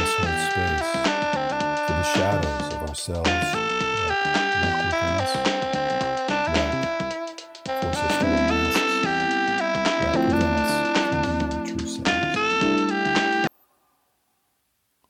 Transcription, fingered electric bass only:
0, 0, Header, 1, 3, 480
1, 0, Start_track
1, 0, Tempo, 550459
1, 1399, Time_signature, 4, 2, 24, 8
1, 11749, End_track
2, 0, Start_track
2, 0, Title_t, "Fingered electric bass"
2, 0, Program_c, 0, 33
2, 201, Note_on_c, 0, 40, 91
2, 380, Note_off_c, 0, 40, 0
2, 588, Note_on_c, 0, 33, 87
2, 658, Note_off_c, 0, 33, 0
2, 821, Note_on_c, 0, 36, 90
2, 894, Note_off_c, 0, 36, 0
2, 1162, Note_on_c, 0, 38, 90
2, 1269, Note_off_c, 0, 38, 0
2, 1306, Note_on_c, 0, 36, 90
2, 1377, Note_off_c, 0, 36, 0
2, 1398, Note_on_c, 0, 38, 103
2, 1507, Note_off_c, 0, 38, 0
2, 1642, Note_on_c, 0, 38, 92
2, 1749, Note_off_c, 0, 38, 0
2, 2025, Note_on_c, 0, 50, 101
2, 2096, Note_off_c, 0, 50, 0
2, 2265, Note_on_c, 0, 38, 89
2, 2336, Note_off_c, 0, 38, 0
2, 2984, Note_on_c, 0, 38, 82
2, 3055, Note_off_c, 0, 38, 0
2, 3082, Note_on_c, 0, 33, 98
2, 3189, Note_off_c, 0, 33, 0
2, 3226, Note_on_c, 0, 35, 80
2, 3296, Note_off_c, 0, 35, 0
2, 3319, Note_on_c, 0, 36, 92
2, 3427, Note_off_c, 0, 36, 0
2, 3704, Note_on_c, 0, 38, 84
2, 3775, Note_off_c, 0, 38, 0
2, 4041, Note_on_c, 0, 40, 100
2, 4220, Note_off_c, 0, 40, 0
2, 4425, Note_on_c, 0, 33, 81
2, 4496, Note_off_c, 0, 33, 0
2, 4664, Note_on_c, 0, 36, 96
2, 4735, Note_off_c, 0, 36, 0
2, 5001, Note_on_c, 0, 38, 89
2, 5108, Note_off_c, 0, 38, 0
2, 5145, Note_on_c, 0, 35, 89
2, 5216, Note_off_c, 0, 35, 0
2, 5241, Note_on_c, 0, 36, 103
2, 5348, Note_off_c, 0, 36, 0
2, 5483, Note_on_c, 0, 36, 89
2, 5589, Note_off_c, 0, 36, 0
2, 5867, Note_on_c, 0, 48, 100
2, 5937, Note_off_c, 0, 48, 0
2, 6105, Note_on_c, 0, 36, 84
2, 6176, Note_off_c, 0, 36, 0
2, 6821, Note_on_c, 0, 36, 83
2, 6894, Note_off_c, 0, 36, 0
2, 6917, Note_on_c, 0, 29, 95
2, 7026, Note_off_c, 0, 29, 0
2, 7065, Note_on_c, 0, 31, 84
2, 7136, Note_off_c, 0, 31, 0
2, 7158, Note_on_c, 0, 33, 94
2, 7267, Note_off_c, 0, 33, 0
2, 7546, Note_on_c, 0, 36, 86
2, 7616, Note_off_c, 0, 36, 0
2, 7879, Note_on_c, 0, 40, 95
2, 8059, Note_off_c, 0, 40, 0
2, 8265, Note_on_c, 0, 33, 88
2, 8336, Note_off_c, 0, 33, 0
2, 8501, Note_on_c, 0, 36, 88
2, 8574, Note_off_c, 0, 36, 0
2, 8840, Note_on_c, 0, 38, 90
2, 8948, Note_off_c, 0, 38, 0
2, 8984, Note_on_c, 0, 36, 88
2, 9055, Note_off_c, 0, 36, 0
2, 9078, Note_on_c, 0, 38, 106
2, 9186, Note_off_c, 0, 38, 0
2, 9321, Note_on_c, 0, 38, 89
2, 9428, Note_off_c, 0, 38, 0
2, 9703, Note_on_c, 0, 50, 103
2, 9775, Note_off_c, 0, 50, 0
2, 9946, Note_on_c, 0, 38, 83
2, 10017, Note_off_c, 0, 38, 0
2, 10666, Note_on_c, 0, 38, 88
2, 10737, Note_off_c, 0, 38, 0
2, 10762, Note_on_c, 0, 33, 96
2, 10869, Note_off_c, 0, 33, 0
2, 10905, Note_on_c, 0, 35, 81
2, 10976, Note_off_c, 0, 35, 0
2, 11000, Note_on_c, 0, 36, 98
2, 11108, Note_off_c, 0, 36, 0
2, 11384, Note_on_c, 0, 38, 89
2, 11455, Note_off_c, 0, 38, 0
2, 11723, Note_on_c, 0, 40, 98
2, 11749, Note_off_c, 0, 40, 0
2, 11749, End_track
3, 0, Start_track
3, 0, Title_t, "Muted fingered electric bass strokes"
3, 1881, Note_on_c, 9, 29, 42
3, 1969, Note_off_c, 9, 29, 0
3, 4281, Note_on_c, 9, 29, 47
3, 4368, Note_off_c, 9, 29, 0
3, 5723, Note_on_c, 9, 29, 44
3, 5810, Note_off_c, 9, 29, 0
3, 8121, Note_on_c, 9, 29, 47
3, 8208, Note_off_c, 9, 29, 0
3, 9563, Note_on_c, 9, 29, 44
3, 9650, Note_off_c, 9, 29, 0
3, 11749, End_track
0, 0, End_of_file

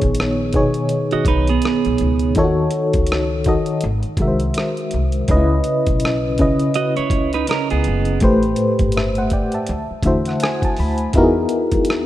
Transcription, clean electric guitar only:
0, 0, Header, 1, 2, 480
1, 0, Start_track
1, 0, Tempo, 731707
1, 1547, Time_signature, 4, 2, 24, 8
1, 7907, End_track
2, 0, Start_track
2, 0, Title_t, "Clean electric guitar"
2, 0, Program_c, 0, 27
2, 738, Note_on_c, 0, 66, 52
2, 740, Note_on_c, 0, 75, 58
2, 827, Note_off_c, 0, 75, 0
2, 828, Note_off_c, 0, 66, 0
2, 839, Note_on_c, 0, 71, 78
2, 842, Note_on_c, 0, 63, 72
2, 968, Note_off_c, 0, 71, 0
2, 970, Note_off_c, 0, 63, 0
2, 980, Note_on_c, 0, 68, 67
2, 985, Note_on_c, 0, 59, 57
2, 1526, Note_off_c, 0, 68, 0
2, 1529, Note_off_c, 0, 59, 0
2, 4431, Note_on_c, 0, 75, 68
2, 4435, Note_on_c, 0, 66, 52
2, 4564, Note_off_c, 0, 75, 0
2, 4566, Note_off_c, 0, 66, 0
2, 4570, Note_on_c, 0, 64, 53
2, 4570, Note_on_c, 0, 73, 61
2, 4797, Note_off_c, 0, 73, 0
2, 4798, Note_off_c, 0, 64, 0
2, 4816, Note_on_c, 0, 71, 68
2, 4823, Note_on_c, 0, 63, 62
2, 4906, Note_off_c, 0, 71, 0
2, 4909, Note_off_c, 0, 63, 0
2, 4912, Note_on_c, 0, 61, 63
2, 4916, Note_on_c, 0, 70, 66
2, 5045, Note_off_c, 0, 61, 0
2, 5045, Note_off_c, 0, 70, 0
2, 5056, Note_on_c, 0, 59, 57
2, 5057, Note_on_c, 0, 68, 59
2, 5373, Note_off_c, 0, 68, 0
2, 5374, Note_off_c, 0, 59, 0
2, 7907, End_track
0, 0, End_of_file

